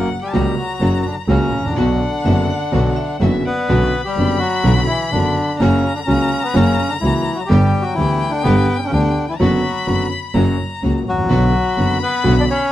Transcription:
Already playing: F#5
0.22 G3 G4
0.32 C#2 C#3 F#3 A#3 C#4 F#4 A#5
0.58 F#3 F#4
0.80 F#1 F#2 C#3 F#3 A#3 C#4 F#4
1.05 D3 D4
1.28 C#2 C#3 F#3 A#3 C#4 F#4 A#5
1.52 A1
1.59 G#1
1.65 A1 D3 D4
1.70 A#1
1.76 B1 B2 D3 F#3 B3 D4 F#4 F#5
2.24 F#1 F#2 D3 F#3 B3 D4 F#4 E5
2.50 F#5
2.72 B1 B2 D3 F#3 B3 D4 F#4
2.96 E5
3.20 F#1 F#2 D3 F#3 B3 D4 F#4 E5
3.45 B3 B4 D5 F#5
3.69 B1 B2 D3 B3 C#4 D4 F#4 B5
4.05 G3 G4
4.16 F#1 F#2 D3 B3 C#4 D4 F#4
4.38 F#3 F#4
4.64 B1 B2 D3 B3 C#4 D4 F#4
4.75 F#3 F#4
4.87 E3 E4
5.11 F#1 F#2 D3 B3 C#4 D4 F#4
5.59 F#1 F#2 C#3 F#3 A#3 C#4 F#4 A#5
5.94 D3 D4
6.06 C#2 C#3 F#3 A#3 C#4 F#4
6.42 B3 B4
6.54 F#1 F#2 C#3 F#3 A#3 C#4 F#4
6.88 D3 D4
7.00 C#2 C#3 E3 F#3 A#3 C#4 E4 F#4
7.35 F#3 F#4
7.46 G1 G2 D3 G3 B3 G4 G5
7.50 G1 B3 D4 G4
7.81 F#3 F#4
7.94 D2 D3 E3 G3 B3 D4 E4
7.98 B3 G4
8.30 D3 D4
8.42 G1 G2 D3 G3 B3 D4 G4 B4
8.79 C#4
8.84 C#3 C#4 D4
8.91 D2 D3 G3 B3 D4 G4
9.29 E3 E4
9.39 F#1 F#2 D3 F#3 B3 D4 F#4 B5
9.87 F#1 F#2 D3 F#3 B3 D4 F#4
10.34 F#1 F#2 C#3 F#3 A#3 C#4 F#4 A#5
10.83 C#2 C#3 F#3 A#3 C#4 F#4
11.06 A1 F#3 F#4
11.12 G#1
11.18 A1
11.24 A#1
11.29 B1 B2 D3 F#3 B3 D4 F#4 B5
11.77 F#1 F#2 D3 F#3 B3 D4 F#4
12.02 B3 B4
12.24 B1 B2 D3 F#3 B3 D4 F#4
12.39 D4 D5
12.50 C#4 C#5

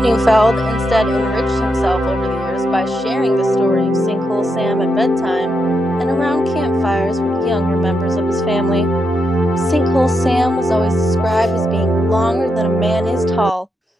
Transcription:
Already playing: C2 C3 G3 C4 G4 B4 E5
2.77 G4
3.56 F2 F3 A4
3.82 A4
4.36 A4
5.16 B4
5.98 C5
6.79 D5
9.99 B4
10.38 C5
11.19 E5
11.58 D5
12.39 C5
13.17 A4

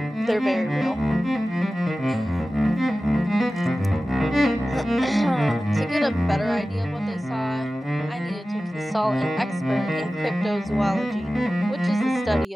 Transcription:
0.00 D3
0.13 A3
0.26 A#3
0.39 C4
0.53 A3
0.67 D3
0.81 C4
0.97 D2
1.11 F3
1.25 C4
1.37 A3
1.49 F3
1.62 G3
1.74 F3
1.86 D#3
2.00 C3
2.13 A2
2.26 F2
2.39 D#2
2.51 D2
2.65 F3
2.79 C4
2.91 G#3
3.03 D2
3.14 F3
3.28 G#3
3.41 B3
3.53 F3
3.66 C3
3.78 G2
3.92 D#2
4.06 C2
4.21 D#3
4.33 D4
4.46 A#3
4.59 C2
4.72 D#3
4.85 A#3
4.98 C4
5.10 G#3
5.23 F3
5.36 D3
5.48 A#2
5.63 G#2
5.76 D#3
5.89 D4
6.02 A#3
6.14 F2
6.29 D3
6.43 A#3
6.57 G3
6.69 G2
6.84 D3
6.98 G#3
7.13 F3
7.25 C3
7.85 D3
7.99 D#3
8.14 F3
8.29 G3
8.45 G#3
8.59 F3
8.74 D#3
8.90 G#3
9.05 C3
9.22 D#3
9.37 G3
9.50 F3
9.62 C3
9.76 G3
9.88 D#3
10.03 F3
10.14 D#3
10.29 F3
10.41 G#3
10.55 G3
10.68 D2
10.82 F3
10.97 B3
11.11 G#3
11.23 D2
11.35 B3
11.48 F3
11.62 G#3
11.75 F3
11.88 G#3
12.02 C4
12.15 B3
12.29 D#2

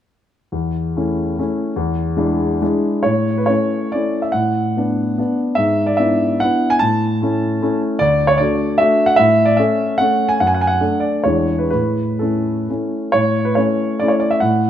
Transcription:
0.52 E2
0.97 A3 C#4 E4
1.38 A3 C#4 E4
1.76 E2
2.17 G#3 D4 E4
2.62 G#3 D4 E4
3.03 A2 C#5
3.38 B4
3.46 A3 C#4 E4 C#5
3.92 A3 C#4 E4 D5
4.22 E5
4.32 A2 F#5
4.77 B3 D4
5.18 B3 D4
5.55 G#2 E5
5.86 D5
5.97 B3 D4 E4 E5
6.40 B3 D4 E4 F#5
6.70 G#5
6.79 A2 A5
7.22 A3 C#4 E4
7.62 A3 C#4 E4
7.99 D2 D5
8.27 C#5
8.38 A3 D4 F#4 D5
8.78 A3 D4 F#4 E5
9.06 F#5
9.16 A2 E5
9.45 D5
9.57 A3 C#4 A4 E5
9.98 A3 C#4 A4 F#5
10.29 G#5
10.40 F#2 F#5
10.47 G#5
10.54 F#5
10.61 G#5
10.67 F#5
10.80 A3 D4 A4
11.00 D5
11.24 E2 G#3 D4 E4 C#5
11.59 B4
11.70 A2 B4
12.19 A3 C#4 E4 A4
12.69 A3 C#4 E4
13.12 A2 C#5
13.45 B4
13.55 A3 C#4 E4 C#5
13.99 A3 C#4 E4 D5
14.08 C#5
14.20 D5
14.31 E5
14.40 A2 F#5

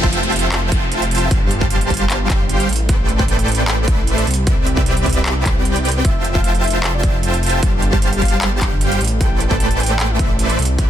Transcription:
Already playing: F1 F4 C5 E5 G5 A5, downlifter
0.04 kick
0.13 closed hi-hat
0.23 closed hi-hat
0.32 closed hi-hat
0.36 closed hi-hat
0.39 closed hi-hat
0.52 clap, closed hi-hat
0.72 F4 C5 E5, kick, closed hi-hat
0.92 closed hi-hat
1.02 closed hi-hat
1.11 closed hi-hat
1.15 closed hi-hat
1.18 closed hi-hat
1.31 G1 G3, kick, closed hi-hat
1.51 closed hi-hat
1.61 kick
1.70 closed hi-hat
1.81 closed hi-hat
1.90 kick, closed hi-hat
1.94 closed hi-hat
1.97 closed hi-hat
2.10 clap, closed hi-hat
2.30 kick, clap, closed hi-hat
2.49 closed hi-hat
2.60 closed hi-hat
2.69 A1, closed hi-hat
2.73 closed hi-hat
2.76 closed hi-hat
2.89 A3 A4 B4 C5 D5 G5, kick, closed hi-hat
3.09 closed hi-hat
3.19 kick
3.28 closed hi-hat
3.39 closed hi-hat
3.48 closed hi-hat
3.52 closed hi-hat
3.55 closed hi-hat
3.68 clap, closed hi-hat
3.88 A3 B4 C5, kick, closed hi-hat
4.07 closed hi-hat
4.18 closed hi-hat
4.27 C2, closed hi-hat
4.31 closed hi-hat
4.34 closed hi-hat
4.47 C4 G4 B4 D5 E5, kick, closed hi-hat
4.67 closed hi-hat
4.77 kick
4.86 closed hi-hat
4.97 closed hi-hat
5.06 kick, closed hi-hat
5.09 closed hi-hat
5.13 closed hi-hat
5.26 clap, closed hi-hat
5.46 C4 G4 B4 D5, kick, clap, closed hi-hat
5.56 C4 G4 B4 D5 G5
5.65 closed hi-hat
5.76 closed hi-hat
5.85 closed hi-hat
5.89 closed hi-hat
5.92 closed hi-hat
6.05 F1 E5 G5 A5, kick, closed hi-hat
6.24 closed hi-hat
6.35 F5, kick
6.44 closed hi-hat
6.55 closed hi-hat
6.64 E5, closed hi-hat
6.67 closed hi-hat
6.70 closed hi-hat
6.84 clap, closed hi-hat
6.94 D5
7.03 F4 C5 E5 G5 A5, kick, closed hi-hat
7.23 closed hi-hat
7.34 closed hi-hat
7.43 closed hi-hat
7.46 closed hi-hat
7.49 closed hi-hat
7.63 G1 G3 G4 C5, kick, closed hi-hat
7.82 closed hi-hat
7.93 kick
8.02 closed hi-hat
8.13 closed hi-hat
8.22 F5, kick, closed hi-hat
8.25 closed hi-hat
8.28 closed hi-hat
8.42 clap, closed hi-hat
8.61 G3 G4 C5 F5 G5, kick, clap, closed hi-hat
8.81 closed hi-hat
8.92 closed hi-hat
9.01 A1, closed hi-hat
9.04 closed hi-hat
9.08 closed hi-hat
9.21 A3 A4 B4 C5 D5 G5, kick, closed hi-hat
9.40 closed hi-hat
9.51 A5, kick
9.60 closed hi-hat
9.71 closed hi-hat
9.80 G5, closed hi-hat
9.83 closed hi-hat
9.86 closed hi-hat
10.00 clap, closed hi-hat
10.10 E5
10.19 A3 A4 B4 C5 E5, kick, closed hi-hat
10.39 closed hi-hat
10.50 closed hi-hat
10.59 C2, closed hi-hat
10.62 closed hi-hat
10.65 closed hi-hat
10.78 C4 G4 B4 D5 E5, kick, closed hi-hat

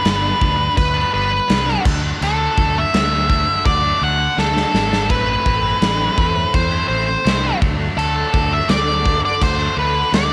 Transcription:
Already playing: B4
0.04 G1 G2 D3 G3 B3 D4, snare, crash
0.40 D2 D3 G3 B3 D4, kick
0.58 muted distorted electric guitar stroke
0.77 D2 B4, kick, crash
0.94 G3 B3 D4
1.11 G1 D3 G3 B3 D4 B4
1.31 muted distorted electric guitar stroke
1.48 C2 G2 D3 G3 B3 D4, snare, crash
1.68 snare
1.85 D2 D3 F#3 A3 D4, kick, crash
2.03 F#3 A3 D4
2.21 D2 D3 F#3 A3 D4 A4, crash
2.57 D2 D3 F#3 A3 D4, kick
2.78 E5
2.93 D2 D3 F#3 A3 D4, snare, crash
3.29 D3 F#3 A3 D4, kick, snare
3.47 muted distorted electric guitar stroke
3.65 D2 D5, kick, crash
3.83 F#3 A3 D4
4.01 D2 D3 F#3 A3 D4 F#5
4.19 muted distorted electric guitar stroke
4.37 D2 D3 F#3 A3 D4 A4, snare
4.57 snare
4.73 G#1 D3 F#3 A3 D4, snare
4.91 F#3 A3 D4, snare
5.09 A1 A2 E3 A3 C4 E4 A4 B4 B5, kick, crash
5.45 A1 E3 A3 C4 E4, kick
5.81 A1 A2 E3 A3 C4 E4, snare, crash
6.17 E2 E3 A3 C4 E4, kick
6.34 muted distorted electric guitar stroke
6.54 E2 C5, kick, crash
6.71 A3 C4 E4
6.88 A1 E3 A3 C4 E4 C5
7.07 muted distorted electric guitar stroke
7.25 C2 A2 E3 A3 C4 E4, snare, crash
7.61 D2 D3 F#3 A3 D4 A4 F#5 D6, kick
7.79 F#3 A3 D4
7.96 D2 D3 F#3 A3 D4 A4, crash
8.33 D2 D3 F#3 A3 D4, kick
8.53 E5
8.69 D2 D3 F#3 A3 D4 D5, snare, crash
9.04 D3 F#3 A3 D4, kick, snare
9.23 D5, muted distorted electric guitar stroke
9.42 D2 C5, kick, crash
9.58 F#3 A3 D4
9.75 D2 D3 F#3 A3 D4 B4
9.94 muted distorted electric guitar stroke
10.12 D2 D3 F#3 A3 D4 D5, snare, crash

